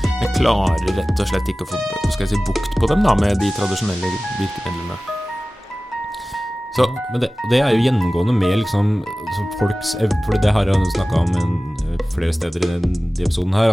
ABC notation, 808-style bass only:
X:1
M:4/4
L:1/16
Q:1/4=143
K:Abdor
V:1 name="808-style bass" clef=bass
=B,,,3 _B,,,3 =B,,,2 =D,,2 B,,,4 z2 | z3 E,,,6- E,,, E,,,4 E,,2 | z16 | z16 |
z16 | z16 | A,,,3 A,,,2 A,, A,,,3 E, A,,4 z2 | E,,,3 E,,3 z4 E,,,4 G,,,2 |]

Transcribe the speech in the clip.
men klarer rett og slett ikke å få skal jeg si, bukt på dem da, med de tradisjonelle virkemidlene. Så, men det, det, er jo gjennomgående med liksom, folks evne For det har jeg snakka om en, flere steder i den, de episoden her.